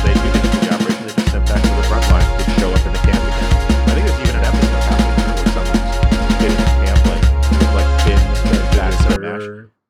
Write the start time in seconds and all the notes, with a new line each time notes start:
Already playing: G#1 C#4 F4 G#4 C5 F5
0.07 kick
0.15 snare, closed hi-hat
0.24 G#1, snare
0.34 snare, closed hi-hat
0.43 snare, closed hi-hat
0.52 snare, closed hi-hat
0.62 snare, closed hi-hat
0.71 snare, closed hi-hat
0.80 snare, closed hi-hat
0.89 snare, closed hi-hat
0.99 snare
1.08 closed hi-hat
1.18 snare, closed hi-hat
1.26 A#1 C#4 F4 G#4 A#4 F5, kick, closed hi-hat
1.46 closed hi-hat
1.55 snare
1.64 snare, closed hi-hat
1.73 snare
1.83 closed hi-hat
2.02 closed hi-hat
2.10 kick
2.20 F1, kick, closed hi-hat
2.39 closed hi-hat
2.47 snare
2.57 C#4 F4 G#4 A#4 F5, snare, closed hi-hat
2.67 snare
2.76 C#4 F4 G#4 A#4 F5, kick, closed hi-hat
2.95 closed hi-hat
3.04 kick
3.13 snare, closed hi-hat
3.22 F1, snare
3.32 open hi-hat
3.41 snare
3.51 kick, closed hi-hat
3.60 closed hi-hat
3.69 C2, snare, closed hi-hat
3.87 snare, closed hi-hat
3.97 snare
4.06 C#4 F4 G#4 A#4 F5, closed hi-hat
4.25 A#1 C#4 F4 G#4 A#4 F5, kick, closed hi-hat
4.44 closed hi-hat
4.53 snare
4.62 snare, closed hi-hat
4.72 snare
4.81 closed hi-hat
4.90 snare
4.99 snare, closed hi-hat
5.09 snare
5.17 F1, snare, closed hi-hat
5.27 snare
5.37 closed hi-hat
5.46 snare, closed hi-hat
5.55 C#4 F4 G#4 A#4 F5, snare
5.65 closed hi-hat
5.74 C#4 F4 G#4 A#4 F5, snare, closed hi-hat
5.84 snare
5.92 closed hi-hat
6.03 kick
6.12 snare, closed hi-hat
6.20 F1, snare
6.30 snare, closed hi-hat
6.40 snare, closed hi-hat
6.49 snare, closed hi-hat
6.58 snare, closed hi-hat
6.67 C2, kick, closed hi-hat
6.86 closed hi-hat
6.96 kick, closed hi-hat
7.04 F1 C#4 F4 G#4 A#4 F5, snare, closed hi-hat
7.15 snare
7.23 C#2 C#4 F4 G#4 C5 F5, kick, closed hi-hat
7.43 closed hi-hat
7.51 snare
7.60 snare, closed hi-hat
7.70 snare
7.79 closed hi-hat
7.99 closed hi-hat
8.07 kick
8.17 G#1, kick, closed hi-hat
8.35 closed hi-hat
8.45 snare
8.53 C#4 F4 G#4 C5 F5, snare, closed hi-hat
8.63 snare
8.72 C#4 F4 G#4 C5 F5, kick, closed hi-hat
8.91 closed hi-hat
9.00 kick
9.09 snare, closed hi-hat